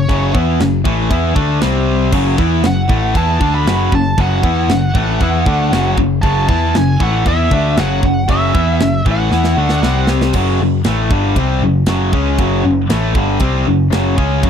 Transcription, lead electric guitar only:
0.00 0.33 C#5 medium
2.66 3.19 F#5 medium
3.17 3.54 A5 loud
3.55 3.91 B5 loud
3.95 4.20 A5 medium
4.21 5.95 F#5 medium
6.22 6.47 A5 loud
6.49 6.75 A5 medium
6.77 7.02 G#5 loud
7.02 7.25 F#5 loud
7.28 7.75 E5 loud
7.80 8.30 F#5 loud
8.30 9.02 E5 loud
9.11 10.07 F#5 medium

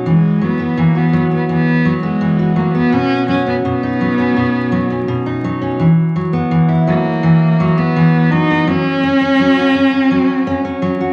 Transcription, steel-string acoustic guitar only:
0.00 0.13 B2 medium
0.00 0.41 F#3 medium
0.00 0.13 C#4 soft
0.00 0.13 D#4 soft
0.06 0.76 E3 medium
0.41 1.13 F#3 medium
0.59 1.31 B3 medium
0.78 1.48 E3 medium
0.95 2.39 F#4 medium
1.13 1.85 F#3 medium
1.31 2.02 B3 soft
1.49 2.20 E3 medium
1.85 2.56 F#3 medium
2.03 2.74 B3 medium
2.21 3.00 E3 medium
2.39 3.83 F#4 medium
2.56 3.28 F#3 medium
2.75 3.46 B3 medium
2.93 3.64 B2 medium
3.28 4.00 F#3 medium
3.46 4.17 C#4 medium
3.65 4.35 B2 medium
3.83 5.25 D#4 medium
4.01 4.72 F#3 medium
4.18 4.89 C#4 medium
4.37 5.07 B2 medium
4.72 5.44 F#3 medium
4.90 5.60 C#4 medium
5.08 5.87 B2 medium
5.26 5.87 D#4 medium
5.44 6.15 F#3 medium
5.61 5.87 C#4 medium
5.79 6.50 E3 medium
6.16 6.87 F#3 medium
6.33 7.05 B3 medium
6.51 7.22 E3 medium
6.68 8.12 E4 medium
6.87 7.60 F#3 medium
7.23 7.95 E3 medium
7.60 8.31 F#3 medium
7.78 8.49 B3 medium
7.96 8.75 E3 medium
8.32 8.67 F#3 medium
8.50 8.75 B3 medium
8.67 9.39 F#3 medium
9.03 9.20 C#4 medium
9.21 9.74 C#4 medium
9.39 10.11 F#3 medium
9.57 11.00 F#4 medium
9.75 9.92 C#4 medium
9.93 10.46 C#4 medium
10.11 10.82 F#3 medium
10.47 10.63 C#4 medium
10.65 11.13 C#4 medium
10.82 11.13 F#3 medium
11.01 11.13 F#4 medium

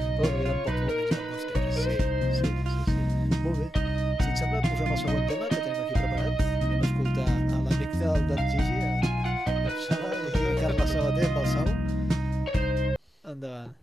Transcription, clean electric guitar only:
0.00 0.15 D#4 medium
0.24 0.41 F4 medium
0.45 0.63 F4 medium
0.68 1.03 D#4 medium
1.12 1.47 D#4 medium
1.56 1.91 D#4 medium
1.99 2.34 D#4 medium
2.44 2.61 F4 medium
2.66 2.83 F4 medium
2.88 3.23 D#4 medium
3.32 3.67 D#4 medium
3.76 4.11 D#4 medium
4.20 4.55 D#4 medium
4.64 4.81 F4 medium
4.86 5.03 F4 medium
5.08 5.43 D#4 medium
5.52 5.87 D#4 medium
5.96 6.31 D#4 medium
6.39 6.74 D#4 medium
6.83 7.01 F4 medium
7.05 7.23 F4 medium
7.28 7.63 D#4 medium
7.71 8.06 D#4 medium
8.15 8.50 D#4 medium
8.59 8.94 D#4 medium
9.03 9.21 F4 medium
9.25 9.43 F4 medium
9.47 9.82 D#4 medium
9.91 10.26 D#4 medium
10.35 10.70 D#4 medium
10.79 11.14 D#4 medium
11.22 11.40 F4 medium
11.44 11.62 F4 medium
11.66 12.01 D#4 medium
12.10 12.46 D#4 medium
12.54 12.90 D#4 medium

